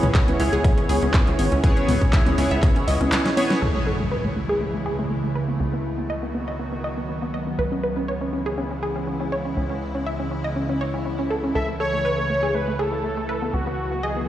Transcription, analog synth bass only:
0.03 0.12 C#2 medium
0.28 0.37 C#2 medium
0.40 0.50 C#2 loud
0.53 0.62 C#2 medium
0.89 0.99 C#2 loud
1.02 1.11 C#2 medium
1.27 1.36 C#2 medium
1.39 1.49 G#1 loud
1.52 1.61 C#2 medium
1.88 1.99 C#2 medium
2.01 2.11 C#2 medium
2.26 2.35 C#2 medium
2.38 2.48 C#2 loud
2.51 2.60 C#2 medium
2.88 2.98 C#2 loud
3.01 3.10 C#2 medium
3.62 5.58 C#2 medium
5.60 7.56 C#2 medium
7.59 9.55 C#2 medium
9.57 11.53 C#2 medium
11.55 13.51 C#2 medium
13.54 14.28 C#2 medium

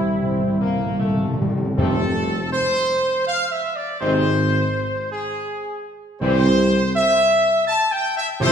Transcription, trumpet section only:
0.00 0.95 E4 loud
1.78 2.49 A4 loud
2.53 3.23 C5 loud
3.27 3.50 F5 loud
3.52 3.76 E5 loud
3.76 4.01 D5 loud
4.01 5.08 C5 loud
5.12 5.81 G#4 loud
6.22 6.91 C5 loud
6.95 7.64 E5 loud
7.67 7.90 A5 loud
7.92 8.17 G5 loud
8.17 8.28 E5 loud
8.41 8.52 C5 loud

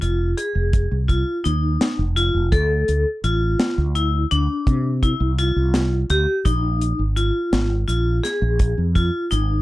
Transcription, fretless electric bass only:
0.02 0.33 F1 medium
0.55 0.86 F1 medium
0.91 1.22 C2 medium
1.45 1.76 D#2 medium
1.99 2.29 F1 medium
2.34 2.50 F1 medium
2.52 2.83 D2 medium
2.88 3.04 D2 medium
3.24 3.54 A1 medium
3.78 4.24 D2 medium
4.32 4.47 D2 medium
4.67 5.13 C3 medium
5.20 5.51 C2 medium
5.56 6.02 C2 medium
6.10 6.25 D2 medium
6.45 6.92 A#1 medium
6.99 7.30 G#1 medium
7.52 7.83 G#1 medium
7.88 8.19 A#1 medium
8.42 8.73 A#1 medium
8.78 9.09 F2 medium
9.32 9.61 G#1 medium

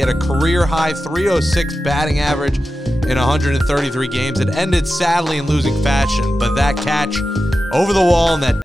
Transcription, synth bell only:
0.04 0.35 F6 loud
0.34 0.40 E6 medium
0.41 1.18 F6 loud
1.16 1.54 A#6 loud
1.54 3.08 G#6 loud
3.04 3.63 G6 loud
3.61 5.07 F6 medium
6.03 6.42 C6 loud
6.41 7.18 D#6 medium
7.15 7.54 F6 medium
7.53 8.30 G6 loud
8.28 8.62 F6 loud

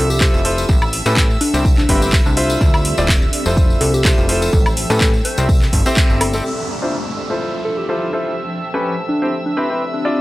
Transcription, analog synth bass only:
0.00 0.30 C2 medium
0.34 0.66 F1 medium
0.69 1.02 A1 loud
1.06 1.38 A2 medium
1.54 1.86 C2 loud
1.89 2.22 G1 medium
2.26 2.58 C2 medium
2.61 2.94 D2 loud
2.98 3.30 D1 medium
3.46 3.78 F1 loud
3.81 4.14 C2 medium
4.18 4.50 F1 medium
4.53 4.86 A1 medium
4.90 5.22 A2 medium
5.38 5.70 C2 loud
5.73 5.84 G1 loud
6.10 6.42 G1 medium

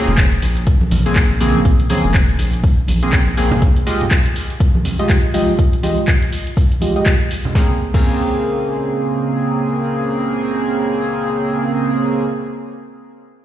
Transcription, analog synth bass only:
0.07 0.39 F1 loud
0.42 0.77 A#1 medium
0.91 1.26 A#1 medium
1.30 1.62 A#1 medium
1.65 1.77 A#1 loud
2.04 2.36 F1 loud
2.39 2.74 A#1 medium
2.88 3.23 A#1 medium
3.27 3.59 A#1 medium

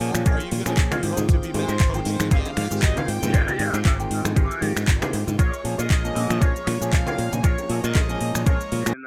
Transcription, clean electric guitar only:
0.26 0.59 F4 medium
0.26 0.59 G#4 medium
0.26 0.59 A#4 medium
0.26 0.59 C#5 loud
0.91 1.02 F4 loud
0.91 1.02 G#4 medium
0.91 1.03 A#4 medium
0.91 1.03 C#5 loud
1.03 1.45 D#4 loud
1.03 1.45 G4 medium
1.03 1.45 G#4 medium
1.03 1.46 C5 loud
1.54 muted clean electric guitar stroke soft
1.68 2.00 D#4 loud
1.68 2.00 G4 medium
1.68 2.00 G#4 medium
1.68 2.00 A#4 loud
2.31 2.64 D#4 medium
2.31 2.64 G4 medium
2.31 2.64 G#4 medium
2.31 2.65 C5 loud
2.97 3.15 D#4 medium
2.97 3.16 G4 medium
2.97 3.16 G#4 medium
2.97 3.16 C5 loud
3.33 3.48 D#4 loud
3.33 3.48 G4 loud
3.33 3.48 G#4 loud
3.33 3.49 C5 loud
3.59 muted clean electric guitar stroke soft
3.73 4.05 D#4 loud
3.73 4.05 G4 medium
3.73 4.05 G#4 medium
3.73 4.06 A#4 loud
4.36 4.69 D#4 medium
4.36 4.69 G4 medium
4.36 4.69 G#4 medium
4.36 4.70 A#4 loud
5.01 5.20 D#4 medium
5.01 5.20 G4 medium
5.01 5.21 G#4 medium
5.01 5.21 C5 loud
5.38 5.53 F4 loud
5.38 5.53 G#4 medium
5.38 5.53 A#4 loud
5.38 5.54 C#5 loud
5.64 muted clean electric guitar stroke soft
5.78 6.10 F4 medium
5.78 6.10 G#4 medium
5.78 6.10 A#4 medium
5.78 6.10 C#5 loud
6.41 6.74 F4 medium
6.41 6.74 G#4 medium
6.41 6.74 A#4 medium
6.41 6.75 C#5 loud
7.06 7.25 F4 medium
7.06 7.26 G#4 medium
7.06 7.26 A#4 medium
7.06 7.26 C#5 loud
7.43 7.58 F4 loud
7.43 7.58 G#4 loud
7.43 7.58 A#4 loud
7.43 7.59 C#5 loud
7.69 muted clean electric guitar stroke soft
7.83 8.15 F4 medium
7.83 8.15 G#4 medium
7.83 8.15 A#4 medium
7.83 8.16 C#5 loud
8.45 8.79 F4 medium
8.45 8.79 G#4 medium
8.45 8.79 A#4 medium
8.45 8.80 C#5 loud

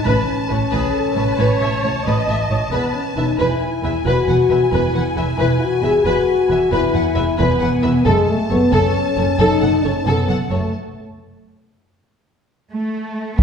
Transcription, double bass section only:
0.06 0.14 A1 soft
0.50 0.58 A1 soft
0.73 0.81 A1 soft
1.17 1.25 A1 soft
1.39 1.47 A1 soft
1.61 1.69 A1 soft
1.83 1.91 A1 soft
2.05 2.13 A1 soft
2.27 2.35 A1 soft
2.49 2.57 A1 soft
2.71 2.79 E1 soft
3.16 3.24 E1 soft
3.39 3.47 E1 soft
3.83 3.91 E1 soft
4.05 4.13 E1 soft
4.27 4.35 E1 soft
4.50 4.58 E1 soft
4.72 4.80 E1 soft
4.95 5.03 E1 soft
5.18 5.26 E1 soft
5.39 5.47 E1 soft
5.83 5.91 E1 soft
6.05 6.13 E1 soft
6.49 6.57 E1 soft
6.71 6.79 E1 soft
6.94 7.02 E1 soft
7.16 7.24 E1 soft
7.39 7.47 E1 medium
7.61 7.69 E1 soft
7.83 7.91 E1 soft
8.06 8.14 F#1 medium
8.50 8.58 F#1 soft
8.72 8.80 F#1 medium
9.16 9.24 F#1 soft
9.39 9.47 F#1 medium
9.62 9.70 F#1 soft
9.84 9.92 F#1 soft
10.06 10.14 F#1 medium
10.28 10.36 F#1 soft
10.51 10.59 F#1 soft
13.38 13.42 E2 soft

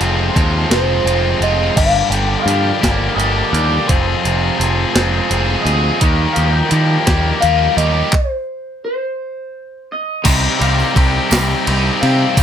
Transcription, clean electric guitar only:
0.00 0.69 C5 medium
0.70 1.44 C5 medium
1.42 1.76 D#5 medium
1.76 2.10 F5 medium
2.10 2.26 G5 medium
2.27 2.38 G5 medium
2.39 2.42 D#5 medium
2.39 3.15 F5 loud
3.15 3.50 D#5 medium
3.50 3.89 D5 medium
3.88 4.91 C5 medium
4.94 5.61 C5 medium
5.62 6.31 D#5 medium
6.33 6.52 F5 medium
6.52 6.68 G5 loud
6.69 7.37 G5 loud
7.40 7.76 F5 medium
7.77 8.14 D#5 medium
8.14 8.83 C5 medium
8.85 9.93 C5 loud
9.92 10.61 D#5 medium
10.62 10.94 F5 medium
10.96 11.98 G5 loud
12.01 12.43 F5 loud

